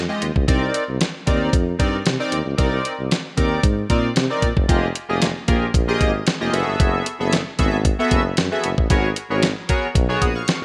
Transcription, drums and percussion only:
0.22 closed hi-hat
0.36 kick
0.48 kick, closed hi-hat
0.74 closed hi-hat
1.01 snare, closed hi-hat
1.27 kick, closed hi-hat
1.53 kick, closed hi-hat
1.80 kick, closed hi-hat
2.06 snare, closed hi-hat
2.32 closed hi-hat
2.58 kick, closed hi-hat
2.85 closed hi-hat
3.11 snare, closed hi-hat
3.38 kick, closed hi-hat
3.63 kick, closed hi-hat
3.90 kick, closed hi-hat
4.16 snare, closed hi-hat
4.42 kick, closed hi-hat
4.57 kick
4.69 kick, closed hi-hat
4.95 closed hi-hat
5.22 snare, closed hi-hat
5.48 kick, closed hi-hat
5.74 kick, closed hi-hat
6.01 kick, closed hi-hat
6.27 snare, closed hi-hat
6.54 closed hi-hat
6.80 kick, closed hi-hat
7.06 closed hi-hat
7.33 snare, closed hi-hat
7.59 kick, closed hi-hat
7.85 kick, closed hi-hat
8.11 kick, closed hi-hat
8.37 snare, closed hi-hat
8.64 closed hi-hat
8.78 kick
8.90 kick, closed hi-hat
9.16 closed hi-hat
9.43 snare, closed hi-hat
9.69 kick, closed hi-hat
9.95 kick, closed hi-hat
10.22 kick, closed hi-hat
10.48 snare, closed hi-hat

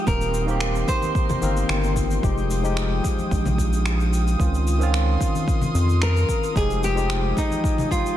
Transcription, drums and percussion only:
0.07 kick, shaker
0.21 shaker
0.34 shaker
0.48 shaker
0.60 finger snap, shaker
0.76 shaker
0.88 kick, shaker
1.03 high conga, shaker
1.15 kick, shaker
1.29 high conga, low conga, shaker
1.43 shaker
1.57 shaker
1.69 finger snap, shaker
1.84 shaker
1.96 kick, shaker
2.11 shaker
2.23 kick, shaker
2.38 shaker
2.51 shaker
2.65 shaker
2.77 finger snap, shaker
3.04 kick, shaker
3.18 high conga, shaker
3.31 kick, shaker
3.46 high conga, low conga, shaker
3.58 kick, shaker
3.73 shaker
3.86 finger snap, shaker
4.00 shaker
4.13 shaker
4.28 shaker
4.40 kick, shaker
4.54 shaker
4.67 shaker
4.81 shaker
4.94 finger snap, shaker
5.21 kick, shaker
5.35 high conga, shaker
5.48 kick, shaker
5.61 high conga, low conga, shaker
5.75 shaker
5.89 shaker
6.02 finger snap, shaker
6.17 shaker
6.29 kick, shaker
6.44 shaker
6.56 kick, shaker
6.71 shaker
6.84 shaker
6.98 shaker
7.10 finger snap, shaker
7.37 kick, shaker
7.51 high conga, shaker
7.64 kick, shaker
7.78 high conga, low conga, shaker
7.91 kick, shaker
8.06 shaker

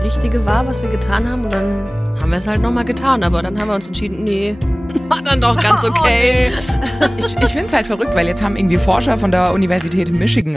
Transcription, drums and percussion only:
0.13 closed hi-hat
0.48 kick, closed hi-hat
1.18 closed hi-hat
1.50 finger snap, closed hi-hat
2.20 kick, closed hi-hat
2.55 kick, closed hi-hat
3.24 kick, closed hi-hat
3.58 finger snap, closed hi-hat
4.27 closed hi-hat
4.61 kick, closed hi-hat
5.31 kick, closed hi-hat
5.64 finger snap, closed hi-hat
6.34 kick, closed hi-hat
6.69 kick, closed hi-hat
7.38 kick, closed hi-hat
7.72 finger snap, closed hi-hat
8.41 closed hi-hat
8.75 kick, closed hi-hat
9.46 closed hi-hat
9.78 finger snap, closed hi-hat

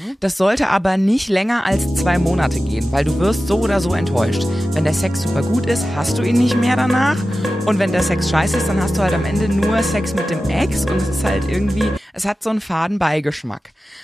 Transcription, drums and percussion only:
1.72 shaker
1.88 shaker
1.99 shaker
2.15 shaker
2.26 shaker
2.42 shaker
2.54 shaker
2.69 shaker
2.81 shaker
2.97 shaker
3.08 shaker
3.24 shaker
3.36 shaker
3.51 shaker
3.62 shaker
3.90 shaker
4.06 shaker
4.17 shaker
4.33 shaker
4.44 shaker
4.60 shaker
4.72 shaker
4.88 shaker
4.99 shaker
5.15 shaker
5.27 shaker
5.42 shaker
5.54 shaker
5.69 shaker
5.81 shaker
6.08 shaker
6.24 shaker
6.35 shaker
6.51 cross-stick, shaker
6.63 shaker
6.79 shaker
6.90 cross-stick, shaker
7.06 shaker
7.17 shaker
7.33 shaker
7.45 cross-stick, shaker
7.61 shaker
7.72 shaker
7.88 shaker
7.99 cross-stick, shaker
8.26 shaker
8.42 shaker
8.54 cross-stick, shaker
8.69 shaker
8.81 shaker
8.97 shaker
9.08 cross-stick, shaker
9.24 shaker
9.35 shaker
9.51 shaker
9.63 cross-stick, shaker
9.78 cross-stick, shaker
9.90 shaker
10.06 shaker
10.17 cross-stick, shaker
10.33 shaker
10.44 shaker
10.60 shaker
10.72 shaker
10.87 cross-stick, shaker
10.99 shaker
11.15 shaker
11.26 cross-stick, shaker
11.42 shaker
11.53 shaker
11.69 shaker
11.81 cross-stick, shaker

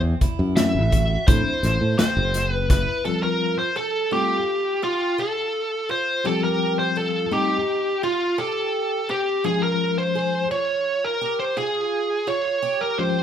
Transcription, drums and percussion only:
0.21 kick, closed hi-hat
0.57 snare, closed hi-hat
0.92 kick, closed hi-hat
1.28 kick, closed hi-hat
1.63 snare, closed hi-hat
1.99 snare, closed hi-hat
2.34 snare, closed hi-hat
2.70 kick, snare, closed hi-hat

